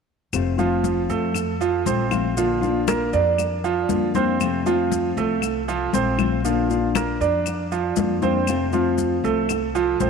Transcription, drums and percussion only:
0.33 high conga, claves, maracas
0.59 high conga, maracas
0.84 high conga, maracas
1.10 high conga, maracas
1.34 high conga, claves, maracas
1.60 high conga, maracas
1.86 high conga, maracas
2.11 high conga, claves, maracas
2.37 high conga, maracas
2.62 high conga, maracas
2.88 high conga, claves, maracas
3.13 high conga, maracas
3.38 high conga, claves, maracas
3.64 high conga, maracas
3.89 high conga, maracas
4.14 high conga, maracas
4.40 high conga, claves, maracas
4.66 high conga, maracas
4.92 high conga, maracas
5.17 high conga, maracas
5.42 high conga, claves, maracas
5.68 high conga, maracas
5.94 high conga, maracas
6.19 high conga, claves, maracas
6.45 high conga, maracas
6.70 high conga, maracas
6.95 high conga, claves, maracas
7.21 high conga, maracas
7.46 high conga, claves, maracas
7.72 high conga, maracas
7.96 high conga, maracas
8.22 high conga, maracas
8.47 high conga, claves, maracas
8.73 high conga, maracas
8.98 high conga, maracas
9.24 high conga, maracas
9.49 high conga, claves, maracas
9.75 high conga, maracas
10.00 high conga, maracas

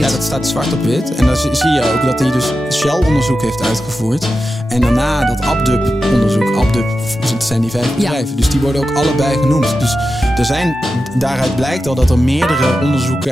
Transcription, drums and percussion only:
0.02 snare, closed hi-hat
0.62 snare, closed hi-hat
1.22 kick, closed hi-hat
1.82 snare, closed hi-hat
2.42 snare, closed hi-hat
3.02 kick, closed hi-hat
3.62 snare, closed hi-hat
4.23 snare, closed hi-hat
4.82 kick, closed hi-hat
5.42 snare, closed hi-hat
6.02 snare, closed hi-hat
6.62 kick, closed hi-hat
7.22 snare, closed hi-hat
7.82 snare, closed hi-hat
8.42 kick, crash
9.02 snare, closed hi-hat
9.63 snare, closed hi-hat
10.22 kick, closed hi-hat
10.82 snare, closed hi-hat
11.42 snare, closed hi-hat
12.02 kick, closed hi-hat
12.62 snare, closed hi-hat
13.22 snare, closed hi-hat

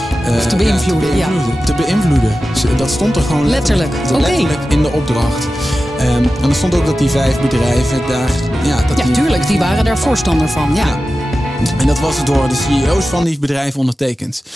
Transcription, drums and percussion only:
0.10 kick, snare, closed hi-hat, muted conga
0.36 open hi-hat, low conga
0.50 closed hi-hat
0.61 kick, closed hi-hat, low conga
0.87 open hi-hat, muted conga, high conga
1.00 closed hi-hat
1.13 kick, snare, closed hi-hat, muted conga
1.26 high conga
1.39 open hi-hat, muted conga, low conga
1.52 closed hi-hat, high conga
1.63 kick, closed hi-hat, muted conga
1.79 snare
1.90 open hi-hat
2.03 closed hi-hat, high conga
2.15 kick, snare, muted conga
2.30 snare
2.41 snare, low conga
2.56 snare
2.67 kick, crash, muted conga, low conga
2.93 open hi-hat, muted conga, high conga
3.07 closed hi-hat
3.18 kick, snare, closed hi-hat
3.30 high conga
3.44 open hi-hat, muted conga, low conga
3.57 closed hi-hat, high conga
3.69 kick, closed hi-hat, muted conga
3.84 snare
3.94 open hi-hat, muted conga
4.07 closed hi-hat, high conga
4.20 kick, snare, closed hi-hat, muted conga
4.46 open hi-hat, low conga
4.58 closed hi-hat
4.71 kick, closed hi-hat, low conga
4.97 open hi-hat, muted conga, high conga
5.10 closed hi-hat
5.22 kick, snare, closed hi-hat, muted conga
5.35 high conga
5.47 open hi-hat, muted conga, low conga
5.61 closed hi-hat, high conga
5.72 kick, closed hi-hat
5.87 snare
5.99 open hi-hat, muted conga
6.11 closed hi-hat, high conga
6.24 kick, snare, closed hi-hat, muted conga
6.49 open hi-hat, muted conga, low conga
6.63 closed hi-hat
6.74 kick, closed hi-hat, low conga
7.00 open hi-hat, high conga
7.14 closed hi-hat
7.26 kick, snare, closed hi-hat, muted conga
7.39 high conga
7.51 open hi-hat, low conga
7.65 closed hi-hat, high conga
7.77 kick, closed hi-hat
8.02 open hi-hat, muted conga
8.15 closed hi-hat, high conga
8.28 kick, snare, closed hi-hat
8.53 open hi-hat, muted conga, low conga
8.66 closed hi-hat
8.78 kick, closed hi-hat, muted conga, low conga
9.04 open hi-hat, muted conga, high conga
9.17 closed hi-hat
9.30 kick, snare, closed hi-hat
9.43 high conga
9.55 open hi-hat, muted conga, low conga
9.69 closed hi-hat, high conga
9.80 kick, closed hi-hat, muted conga
10.05 open hi-hat, muted conga
10.18 closed hi-hat, high conga
10.31 kick, snare, closed hi-hat, muted conga
10.56 open hi-hat, muted conga, low conga
10.70 closed hi-hat
10.82 kick, closed hi-hat, muted conga, low conga
11.07 open hi-hat, muted conga, high conga
11.21 closed hi-hat
11.33 kick, snare, closed hi-hat, muted conga
11.47 high conga
11.58 open hi-hat, low conga
11.71 closed hi-hat, high conga
11.84 kick, closed hi-hat, muted conga
11.98 snare
12.08 open hi-hat, muted conga
12.22 closed hi-hat, high conga
12.34 kick, snare, closed hi-hat
12.60 open hi-hat, low conga
12.73 closed hi-hat
12.85 kick, closed hi-hat, muted conga, low conga
13.11 open hi-hat, muted conga, high conga

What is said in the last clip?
Eh, te beïnvloeden, Ja, ja. te beïnvloeden. Te beïnvloeden. Dat stond er gewoon letterlijk, Letterlijk, in de opdracht. Ehm, en er stond ook dat die vijf bedrijven daar... Ja, dat Ja, die tuurlijk, die waren daar voorstander van. Ja. Ja. En dat was door de CEO's van die bedrijven ondertekend.